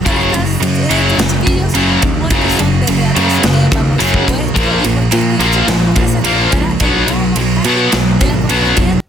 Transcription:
<<
  \new Staff \with { instrumentName = "Distorted electric guitar" } { \clef bass \time 4/4 \key ges \major \tempo 4 = 107 <ges, des ges>8 <ges, des>8 <ges, des>8 <ges, des ges>8 <ges, des>8 <ges, des>8 <ges, des ges>8 <ges, des>8 | <ges, des ges>8 <ges, des>8 <ges, des>8 <ges, des ges>8 <ges, des>8 <ges, des>8 <ges, des ges>8 <ges, des>8 | <bes, f bes>8 <bes, f>8 <bes, f>8 <bes, f bes>8 <bes, f>8 <bes, f>8 <bes, f bes>8 <bes, f>8 | <b, fis b>8 <b, fis>8 <b, fis>8 <b, fis b>8 <b, fis>8 <b, fis>8 <b, fis b>8 <b, fis>8 | }
  \new Staff \with { instrumentName = "Overdriven electric guitar" } { \clef bass \time 4/4 \key ges \major <ges, des ges>8 <ges, des>8 <ges, des>8 <ges, des ges>8 <ges, des>8 <ges, des>8 <ges, des ges>8 <ges, des>8 | <ges, des ges>8 <ges, des>8 <ges, des>8 <ges, des ges>8 <ges, des>8 <ges, des>8 <ges, des ges>8 <ges, des>8 | <bes, f bes>8 <bes, f>8 <bes, f>8 <bes, f bes>8 <bes, f>8 <bes, f>8 <bes, f bes>8 <bes, f>8 | <b, fis b>8 <b, fis>8 <b, fis>8 <b, fis b>8 <b, fis>8 <b, fis>8 <b, fis b>8 <b, fis>8 | }
  \new Staff \with { instrumentName = "Picked electric bass" } { \clef bass \time 4/4 \key ges \major ges,,8 ges,,8 ges,8 ges,,8 ges,,8 ges,,8 ges,,8 ees,8 | ges,,8 ges,,8 ges,,8 ges,8 ges,,8 ees,8 ges,,8 ces,8 | bes,,8 bes,,8 bes,8 bes,,8 bes,,8 bes,,8 bes,,8 des,8 | b,,8 b,,8 b,,8 b,8 b,,8 aes,,8 b,,8 f,,8 | }
  \new DrumStaff \with { instrumentName = "Drums" } \drummode { \time 4/4 <bd cymr>8 cymr8 cymr8 cymr8 <cymr sn>8 <bd cymr>8 cymr8 <bd cymr>8 | <bd cymr>8 cymr8 cymr8 cymr8 <cymr sn>8 <bd cymr>8 cymr16 bd16 <bd cymr>8 | <bd cymr>8 cymr8 cymr8 cymr8 <cymr sn>8 <bd cymr>8 cymr8 <bd cymr>8 | <bd cymr>8 cymr8 cymr8 cymr8 <cymr sn>8 <bd cymr>8 cymr8 <bd cymr>8 | }
>>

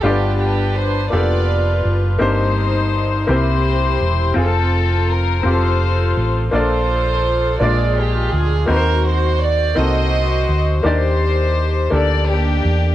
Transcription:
<<
  \new Staff \with { instrumentName = "String section" } { \time 6/8 \key ees \lydian \tempo 4. = 56 << { g'8 g'8 c''8 d''4 r8 | c''4. c''4. | a'4 bes'8 c''4 r8 | c''4. d''8 g'8 aes'8 |
bes'8 c''8 d''8 ees''4 r8 | c''4. d''8 g'4 | } \\ { <d' b'>4. <f' b'>4. | ees'4. <e' g'>4. | <c' f'>4. <f' a'>4. | <f' a'>4. <f' aes'>4. |
ges'4. <ges' c''>4. | g'4. r8 <bes d'>4 | } >> }
  \new Staff \with { instrumentName = "Upright piano" } { \time 6/8 \key ees \lydian <a b d' f' g' d''>4 r8 <bes b d' f' g' a'>4 r8 | <bes c' ees' g' c''>4 r8 <bes c' e' g' c''>4 r8 | <c' f' aes' a'>4 r8 <c' f' g' a'>4 r8 | <bes d' f' a' d''>4 r8 <aes bes d' f' d''>4 r8 |
<bes c' ees' ges' ces'' c''>4 r8 <bes c' ees' ges' a'>4 r8 | <bes d' ees' g' d''>4 r8 <bes d' g' a'>4 r8 | }
  \new Staff \with { instrumentName = "Upright piano" } { \clef bass \time 6/8 \key ees \lydian g,4. r4. | g,4. c4. | r2. | bes,4. bes,4. |
ees4. r4. | ees4. r4. | }
  \new Staff \with { instrumentName = "Fingered electric bass" } { \clef bass \time 6/8 \key ees \lydian g,,4. f,,4 ges,,8 | g,,4. c,4 e,,8 | f,,4. f,,4 a,,8 | bes,,4. bes,,4 d,8 |
ees,4. c,4 d,8 | ees,4. d,4 e,8 | }
>>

